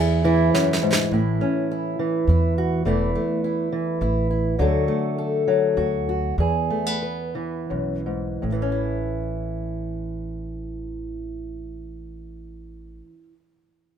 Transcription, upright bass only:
0.00 0.50 E2 loud
1.12 1.39 A1 medium
2.27 2.82 E2 medium
2.85 3.13 E1 medium
4.01 4.56 A1 medium
4.59 4.87 D2 medium
5.77 6.35 D2 medium
6.38 6.68 E2 medium
7.71 8.40 B1 medium
8.43 13.00 A1 medium

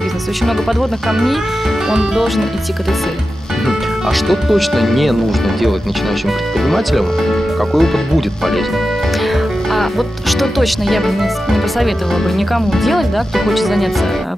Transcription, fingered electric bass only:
0.11 0.42 A1 medium
0.42 0.66 F#2 medium
0.73 0.97 D2 medium
1.04 1.28 F#2 medium
1.34 1.65 A1 medium
1.65 1.90 F#2 medium
1.96 2.20 A1 medium
2.27 2.51 C#2 medium
2.57 2.88 E2 medium
2.88 3.13 C#2 medium
3.19 3.43 D2 medium
3.50 3.74 F#2 medium
3.81 4.11 A1 medium
4.11 4.36 F#2 medium
4.42 4.66 D2 medium
4.73 4.97 F#2 medium
5.04 5.34 A1 medium
5.34 5.59 F#2 loud
5.65 5.77 D2 medium
5.80 6.17 A1 medium
6.26 6.51 A1 medium
6.57 6.69 E2 loud
6.88 7.00 A1 loud
7.03 7.40 E2 medium
7.49 7.74 E2 loud
7.80 7.92 C#2 loud
8.11 8.23 D2 medium
8.26 8.63 A1 medium
8.72 8.97 A1 medium
9.03 9.16 F#2 loud
9.34 9.46 D2 medium
9.49 9.86 A1 medium
9.95 10.20 A1 medium
10.26 10.39 F#2 loud
10.57 10.69 D2 medium
10.73 11.09 A1 medium
11.18 11.43 A1 medium
11.49 11.62 F#2 loud
11.80 11.92 A1 loud
11.95 12.32 E2 medium
12.41 12.66 E2 medium
12.72 12.85 A1 loud
13.03 13.15 D2 medium
13.18 13.55 A1 medium
13.65 13.90 A1 medium
13.96 14.08 F#2 loud

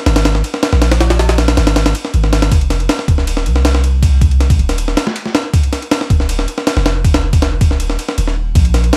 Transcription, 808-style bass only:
0.06 0.43 G#1 medium
0.73 1.56 A#1 medium
1.57 1.94 G#1 medium
2.14 2.50 G#1 medium
2.52 2.88 F1 loud
3.08 3.48 D#1 medium
3.46 4.58 C2 medium
4.59 4.95 D#1 medium
6.10 6.46 D#1 medium
6.77 7.60 F1 medium
7.61 7.97 D#1 medium
8.18 8.54 D#1 medium
8.55 8.92 A#1 loud

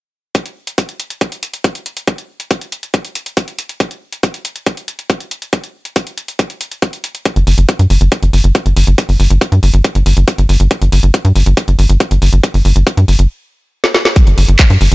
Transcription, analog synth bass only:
7.36 7.44 G1 medium
7.47 7.55 G1 loud
7.58 7.66 G1 medium
7.79 7.87 G2 medium
7.90 7.98 G1 loud
8.01 8.09 G1 medium
8.23 8.30 G1 medium
8.33 8.41 G1 loud
8.44 8.52 G1 medium
8.66 8.73 G1 medium
8.77 8.84 G1 loud
8.87 8.95 G1 medium
9.09 9.17 G1 medium
9.20 9.27 G1 loud
9.30 9.38 G1 medium
9.52 9.60 G2 medium
9.63 9.71 G1 loud
9.74 9.81 G1 medium
9.95 10.03 G1 medium
10.06 10.14 G1 loud
10.17 10.25 G1 medium
10.38 10.46 G1 medium
10.49 10.57 G1 loud
10.60 10.68 G1 medium
10.82 10.89 G1 medium
10.92 11.00 G1 loud
11.03 11.11 G1 medium
11.25 11.32 G2 medium
11.36 11.43 G1 loud
11.46 11.54 G1 medium
11.68 11.76 G1 medium
11.79 11.86 G1 loud
11.89 11.97 G1 medium
12.11 12.19 G1 medium
12.22 12.30 G1 loud
12.33 12.40 G1 medium
12.54 12.62 G1 medium
12.65 12.73 G1 loud
12.76 12.84 G1 medium
12.97 13.05 G2 medium
13.08 13.16 G1 loud
13.19 13.27 G1 medium
14.27 14.35 G1 medium
14.38 14.45 G1 loud
14.48 14.56 G1 medium
14.70 14.78 G2 medium
14.81 14.89 G1 loud
14.92 14.95 G1 medium

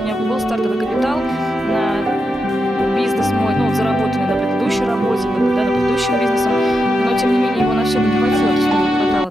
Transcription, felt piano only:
0.00 0.89 D2 soft
0.00 0.96 A2 soft
0.00 0.58 F#4 soft
0.00 0.58 A4 soft
0.00 0.89 D5 medium
0.00 0.96 E5 medium
0.00 0.96 F#5 medium
0.20 0.79 A3 soft
0.58 0.91 F#4 soft
0.58 0.90 A4 soft
0.94 3.13 E2 soft
0.94 1.64 C5 medium
1.31 1.90 E3 soft
1.68 2.02 G4 soft
1.68 2.02 C5 soft
1.68 2.03 E5 medium
2.06 2.39 G4 soft
2.06 2.39 C5 soft
2.06 3.14 F#5 medium
2.43 3.03 G3 soft
2.80 3.14 G4 soft
2.80 3.14 C5 soft
3.18 5.35 G2 medium
3.18 3.88 G5 medium
3.56 4.15 D3 soft
3.92 4.25 G4 soft
3.92 4.26 B4 medium
3.92 4.27 E5 medium
4.28 4.62 G4 soft
4.28 4.62 B4 soft
4.28 5.35 D5 medium
4.66 5.00 G3 medium
5.02 5.35 G3 medium
5.02 5.35 B4 medium
5.38 7.56 E2 medium
5.38 6.09 B4 medium
5.75 6.34 B2 soft
6.12 6.45 G4 soft
6.12 6.45 B4 medium
6.12 6.47 D5 medium
6.48 6.82 G4 soft
6.48 6.82 B4 medium
6.48 7.57 E5 medium
6.85 7.45 G3 soft
7.23 7.56 G4 medium
7.23 7.56 B4 medium
7.59 9.24 D2 medium
7.59 8.30 F#5 loud
7.97 8.56 A2 soft
8.32 8.67 F#3 medium
8.32 8.67 D5 medium
8.32 8.67 G5 loud
8.71 9.05 F#4 medium
8.71 9.05 D5 medium
8.71 9.24 A5 loud
9.09 9.24 A3 soft

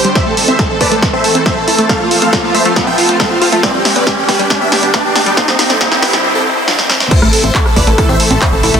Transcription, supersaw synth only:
0.05 0.13 C5 medium
0.16 0.24 C5 medium
0.16 0.24 E5 loud
0.27 0.35 A4 medium
0.37 0.45 A4 medium
0.48 0.56 C5 medium
0.48 0.56 E5 medium
0.59 0.67 A4 medium
0.70 0.78 A4 medium
0.81 0.89 B4 medium
0.81 0.89 D5 medium
0.92 1.00 A4 medium
1.02 1.10 A4 medium
1.13 1.21 C5 medium
1.13 1.21 E5 medium
1.24 1.32 A4 medium
1.35 1.43 A4 medium
1.46 1.54 C5 medium
1.46 1.54 E5 medium
1.57 1.65 A4 medium
1.68 1.76 A4 medium
1.78 1.87 A4 medium
1.89 1.97 A4 medium
1.89 1.97 F5 loud
2.00 2.08 F4 medium
2.11 2.19 F4 medium
2.22 2.30 A4 medium
2.22 2.30 F5 loud
2.33 2.41 F4 medium
2.44 2.52 F4 medium
2.54 2.63 C5 medium
2.54 2.63 E5 loud
2.65 2.73 F4 medium
2.76 2.84 F4 medium
2.87 2.95 E5 medium
2.87 2.95 G5 medium
2.98 3.06 F4 medium
3.09 3.17 F4 medium
3.20 3.28 A4 medium
3.20 3.28 F5 medium
3.31 3.39 F4 medium
3.41 3.50 F4 medium
3.53 3.61 F4 medium
3.63 3.71 B4 medium
3.63 3.71 D5 loud
3.74 3.82 G4 medium
3.85 3.93 G4 medium
3.96 4.04 B4 medium
3.96 4.04 D5 medium
4.07 4.15 G4 medium
4.18 4.26 G4 medium
4.28 4.37 G4 medium
4.28 4.37 B4 loud
4.39 4.47 G4 medium
4.50 4.58 G4 medium
4.61 4.69 G4 medium
4.61 4.69 E5 medium
4.72 4.80 G4 medium
4.83 4.91 G4 medium
4.94 5.02 B4 medium
4.94 5.02 D5 medium
5.05 5.13 G4 medium
5.15 5.24 G4 medium
5.26 5.34 G4 medium
5.37 5.45 A4 medium
5.37 5.45 C5 loud
5.48 5.56 C4 medium
5.59 5.67 C4 medium
5.70 5.78 A4 medium
5.70 5.78 C5 loud
5.81 5.89 C4 medium
5.92 6.00 C4 medium
6.02 6.10 G4 medium
6.02 6.10 B4 medium
6.13 6.21 C4 medium
6.24 6.32 C4 medium
6.35 6.43 C4 medium
6.35 6.43 A4 loud
6.46 6.54 C4 medium
6.57 6.65 C4 medium
6.68 6.76 D4 medium
6.68 6.76 F4 medium
6.79 6.87 C4 medium
6.90 6.98 C4 medium
7.01 7.08 C4 medium
7.11 7.19 C5 medium
7.11 7.19 E5 loud
7.22 7.30 A4 medium
7.33 7.41 A4 medium
7.44 7.52 C5 medium
7.44 7.52 E5 loud
7.55 7.63 A4 medium
7.66 7.74 A4 medium
7.77 7.85 B4 medium
7.77 7.85 D5 medium
7.88 7.95 A4 medium
7.98 8.06 A4 medium
8.09 8.17 C5 medium
8.09 8.17 E5 loud
8.20 8.28 A4 medium
8.31 8.39 A4 medium
8.42 8.50 C5 medium
8.42 8.50 E5 medium
8.53 8.61 A4 medium
8.63 8.71 A4 medium
8.74 8.80 A4 medium

